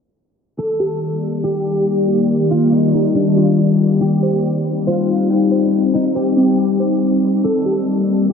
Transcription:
0.58 3.98 D#3 medium
0.58 3.98 G3 medium
0.58 3.98 A#3 medium
0.58 3.98 G4 medium
0.58 0.99 A4 medium
0.58 3.98 D5 medium
0.58 1.86 D6 loud
0.80 1.43 G4 medium
1.44 2.07 G4 medium
1.44 1.84 G4 medium
1.87 2.50 D6 medium
2.08 2.72 G4 medium
2.51 2.71 F4 medium
2.51 3.80 D6 medium
2.72 3.13 D#4 medium
2.72 3.35 G4 medium
2.95 4.01 D#3 medium
3.15 3.36 D4 medium
3.36 3.57 F4 medium
3.36 4.01 G4 medium
4.01 8.33 G3 medium
4.01 7.41 C4 medium
4.01 7.41 D#4 medium
4.01 4.42 G4 loud
4.01 5.29 G5 loud
4.23 4.86 C5 medium
4.87 5.28 F4 medium
4.87 5.50 C5 loud
5.30 5.92 G5 medium
5.51 6.14 C5 medium
5.94 6.15 D#4 medium
5.94 7.22 G5 loud
6.15 6.97 G4 medium
6.15 6.79 C5 medium
6.37 7.44 C4 medium
6.80 7.44 C5 medium
7.44 8.33 D#3 medium
7.44 8.33 A#3 medium
7.44 8.33 G4 medium
7.44 7.85 A4 loud
7.44 8.33 D5 medium
7.44 8.33 D6 loud
7.66 8.29 G4 medium
8.30 8.33 G4 loud
8.30 8.33 G4 medium

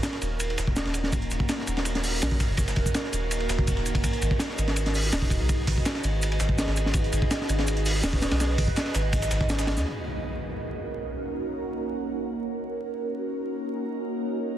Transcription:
0.03 snare loud
0.03 ride medium
0.03 shaker medium
0.12 snare soft
0.22 0.57 D#1 medium
0.22 ride medium
0.22 shaker medium
0.40 ride medium
0.40 shaker medium
0.50 ride soft
0.58 0.84 D#1 medium
0.58 snare loud
0.58 ride medium
0.58 shaker medium
0.67 kick medium
0.76 snare loud
0.76 ride medium
0.76 shaker medium
0.86 1.29 D#1 loud
0.86 snare soft
0.94 ride medium
0.94 shaker medium
1.04 snare soft
1.13 kick loud
1.13 ride medium
1.13 shaker medium
1.22 closed hi-hat soft
1.31 1.40 D#1 loud
1.31 ride medium
1.31 shaker medium
1.40 kick medium
1.49 snare loud
1.49 ride medium
1.49 shaker medium
1.59 snare soft
1.67 2.21 D#1 medium
1.67 ride medium
1.67 shaker medium
1.77 snare medium
1.77 snare soft
1.85 ride medium
1.85 shaker medium
1.95 snare medium
1.95 closed hi-hat soft
2.03 open hi-hat medium
2.03 shaker medium
2.22 2.48 A#1 loud
2.22 snare loud
2.22 ride medium
2.22 shaker medium
2.31 kick medium
2.40 kick medium
2.40 snare loud
2.40 ride medium
2.40 shaker medium
2.49 2.75 F#1 loud
2.57 kick loud
2.57 ride medium
2.57 shaker medium
2.68 snare loud
2.68 shaker medium
2.76 2.85 D#1 loud
2.76 kick medium
2.76 ride medium
2.86 kick medium
2.86 shaker medium
2.94 snare loud
2.94 ride medium
2.94 shaker medium
3.04 snare soft
3.13 3.48 D#1 medium
3.13 ride medium
3.13 shaker medium
3.31 ride medium
3.31 shaker medium
3.40 ride soft
3.49 3.75 D#1 loud
3.49 snare loud
3.49 ride medium
3.49 shaker medium
3.59 kick loud
3.67 kick loud
3.67 ride medium
3.67 shaker medium
3.77 4.02 D#1 medium
3.77 snare medium
3.86 ride medium
3.86 shaker medium
3.95 kick medium
3.95 ride medium
4.04 kick loud
4.04 ride loud
4.04 shaker medium
4.13 closed hi-hat soft
4.22 4.31 G#1 loud
4.22 ride medium
4.22 shaker medium
4.31 kick medium
4.39 snare loud
4.39 ride medium
4.39 shaker medium
4.49 snare soft
4.58 5.11 G#1 medium
4.58 ride medium
4.58 shaker medium
4.68 snare medium
4.68 snare soft
4.76 ride medium
4.76 shaker medium
4.86 snare soft
4.86 closed hi-hat soft
4.95 open hi-hat medium
4.95 shaker medium
5.13 5.39 D#1 loud
5.13 snare loud
5.13 ride medium
5.13 shaker medium
5.22 kick medium
5.30 kick loud
5.30 ride medium
5.30 shaker medium
5.41 5.66 B1 loud
5.49 kick loud
5.49 ride medium
5.49 shaker medium
5.67 5.76 G#1 loud
5.67 kick medium
5.67 open hi-hat medium
5.67 ride medium
5.78 kick medium
5.85 snare loud
5.85 ride medium
5.85 shaker medium
5.95 snare soft
5.95 snare medium
6.04 6.39 G#1 medium
6.04 ride medium
6.04 shaker medium
6.22 ride medium
6.22 shaker medium
6.32 ride soft
6.40 6.66 G#1 medium
6.40 snare loud
6.40 ride medium
6.40 shaker medium
6.49 kick medium
6.58 snare loud
6.58 ride medium
6.58 shaker medium
6.67 7.11 G#1 medium
6.67 snare soft
6.67 snare medium
6.76 ride medium
6.76 shaker medium
6.86 snare medium
6.94 kick loud
6.94 ride loud
6.94 shaker medium
7.04 closed hi-hat soft
7.12 7.21 G#1 loud
7.12 ride medium
7.12 shaker medium
7.22 kick medium
7.31 snare loud
7.31 ride medium
7.31 shaker medium
7.41 snare soft
7.49 8.02 G#1 medium
7.49 ride medium
7.49 shaker medium
7.59 snare medium
7.59 snare soft
7.67 ride medium
7.67 shaker medium
7.77 closed hi-hat soft
7.85 open hi-hat medium
7.85 shaker medium
8.03 8.30 D#1 loud
8.03 snare loud
8.03 ride medium
8.03 shaker medium
8.13 kick loud
8.22 snare loud
8.22 ride medium
8.22 shaker medium
8.31 8.57 B1 loud
8.31 snare loud
8.31 ride medium
8.40 snare loud
8.40 ride medium
8.40 shaker medium
8.58 8.67 G#1 loud
8.58 kick loud
8.58 open hi-hat medium
8.58 ride medium
8.68 kick medium
8.76 snare loud
8.76 ride medium
8.76 shaker medium
8.86 snare soft
8.86 snare medium
8.95 9.30 G#1 medium
8.95 snare loud
8.95 ride medium
8.95 shaker medium
9.13 kick loud
9.13 ride medium
9.13 shaker medium
9.22 snare loud
9.22 shaker medium
9.31 9.78 G#1 medium
9.31 snare loud
9.31 ride medium
9.31 shaker medium
9.41 kick medium
9.41 snare soft
9.49 snare loud
9.49 ride medium
9.49 shaker medium
9.59 snare loud
9.59 snare soft
9.59 shaker medium
9.67 snare loud
9.67 snare soft
9.67 ride medium
9.77 9.85 D#2 medium
9.77 snare medium
9.77 shaker medium
9.85 12.74 A#3 medium
9.85 12.74 C#4 medium
9.85 12.74 D#4 medium
9.85 12.74 F#4 medium
9.85 12.74 A#4 loud
9.85 impact medium
12.76 14.57 A#3 medium
12.76 14.57 C#4 medium
12.76 14.57 D#4 medium
12.76 14.57 F#4 medium
12.76 14.57 A#4 medium

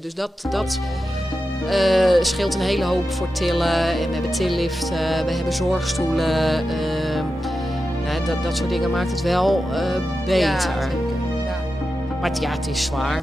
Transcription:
0.45 5.08 C2 medium
0.45 13.20 C3 medium
0.45 0.89 C4 medium
0.45 0.99 G4 medium
0.90 13.20 F3 medium
1.04 13.20 A#3 medium
1.04 1.62 D#5 medium
1.32 1.54 C4 medium
1.61 2.05 A#3 medium
1.61 2.20 D5 medium
1.80 5.11 D#4 medium
2.20 2.78 A#4 medium
2.49 2.71 C4 medium
2.78 3.22 C4 medium
2.78 3.32 C5 medium
3.36 3.94 D5 medium
3.65 3.87 C4 medium
3.94 4.38 A#3 medium
3.94 4.23 C5 medium
4.23 4.52 D#5 medium
4.52 5.11 A#4 medium
4.82 5.04 C4 medium
5.11 9.74 C2 medium
5.11 5.55 C4 medium
5.11 5.65 C5 medium
5.69 6.27 D5 medium
5.98 6.20 C4 medium
6.28 6.71 A#3 medium
6.28 6.57 A#4 medium
6.57 7.15 G#4 medium
6.62 9.77 D4 medium
7.15 7.37 C4 medium
7.44 7.88 C4 medium
7.44 7.98 F4 medium
8.01 8.60 D5 medium
8.31 8.53 C4 medium
8.60 9.04 A#3 medium
8.60 9.47 A#4 medium
9.48 9.70 C4 medium
9.77 13.20 C2 medium
9.77 10.21 C4 medium
9.77 10.31 D5 medium
10.35 10.93 C5 medium
10.64 10.86 C4 medium
10.94 11.38 A#3 medium
10.94 11.23 A#4 medium
11.20 13.20 D#4 medium
11.20 11.81 D#5 medium
11.81 12.03 C4 medium
12.11 12.54 C4 medium
12.98 13.19 C4 medium
12.98 13.20 D#5 medium

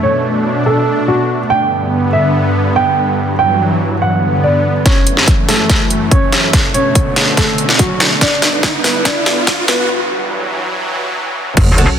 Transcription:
0.00 1.48 B2 medium
0.00 1.47 A3 medium
0.00 1.48 D4 medium
0.00 0.58 C#5 medium
0.66 0.95 A4 medium
1.08 1.37 F#4 medium
1.50 4.82 G2 medium
1.50 3.16 D3 medium
1.50 3.16 B3 medium
1.50 2.05 G5 medium
2.13 2.68 E5 medium
2.76 3.30 G5 medium
3.18 4.01 E3 medium
3.18 4.01 F#3 medium
3.39 3.93 G5 medium
4.02 4.85 D3 medium
4.02 4.85 B3 medium
4.02 4.31 F#5 medium
4.44 4.73 D5 medium
4.86 6.52 F#2 medium
4.86 6.52 E3 medium
4.86 8.18 A3 medium
4.86 5.40 C#4 medium
4.86 5.40 C#5 medium
4.86 kick medium
4.86 snare soft
4.86 closed hi-hat medium
4.86 riser medium
5.07 closed hi-hat medium
5.17 snare soft
5.28 kick medium
5.28 closed hi-hat medium
5.49 6.03 A3 medium
5.49 6.03 A4 medium
5.49 snare soft
5.49 open hi-hat medium
5.70 kick medium
5.70 snare medium
5.70 closed hi-hat medium
5.90 closed hi-hat medium
6.11 6.66 C#4 medium
6.11 6.66 C#5 medium
6.11 kick medium
6.11 closed hi-hat medium
6.32 snare medium
6.32 closed hi-hat medium
6.53 8.20 B2 medium
6.53 8.20 D3 medium
6.53 kick medium
6.53 snare medium
6.53 closed hi-hat medium
6.74 7.29 C#4 medium
6.74 7.29 C#5 medium
6.74 closed hi-hat medium
6.95 kick medium
6.95 closed hi-hat medium
7.16 snare medium
7.16 open hi-hat medium
7.37 7.67 A3 medium
7.37 7.67 A4 medium
7.37 kick medium
7.37 snare medium
7.37 closed hi-hat medium
7.58 closed hi-hat medium
7.69 snare medium
7.79 8.09 F#3 medium
7.79 8.09 F#4 medium
7.79 kick medium
7.79 closed hi-hat medium
8.00 snare medium
8.00 closed hi-hat medium
8.21 11.54 G2 medium
8.21 9.88 D3 medium
8.21 9.88 B3 medium
8.21 8.76 D4 medium
8.21 8.76 D5 medium
8.21 kick loud
8.21 snare medium
8.21 closed hi-hat medium
8.42 snare medium
8.42 closed hi-hat medium
8.63 kick medium
8.63 snare medium
8.63 closed hi-hat medium
8.84 9.04 B3 medium
8.84 9.04 B4 medium
8.84 snare medium
8.84 open hi-hat medium
9.05 9.60 D4 medium
9.05 9.60 D5 medium
9.05 kick loud
9.05 snare medium
9.05 closed hi-hat medium
9.26 snare medium
9.26 closed hi-hat medium
9.47 kick loud
9.47 snare medium
9.47 closed hi-hat medium
9.68 9.88 B3 medium
9.68 9.87 B4 medium
9.68 snare medium
9.68 closed hi-hat medium
9.89 11.55 E3 medium
9.89 11.55 F#3 medium
11.57 11.87 F#1 loud
11.57 11.99 F#3 medium
11.57 11.99 C#4 medium
11.57 11.99 A4 medium
11.57 kick loud
11.57 closed hi-hat medium
11.57 crash loud
11.57 sub drop medium
11.78 11.89 C#4 medium
11.78 11.89 F#4 medium
11.78 11.89 A4 loud
11.78 closed hi-hat medium

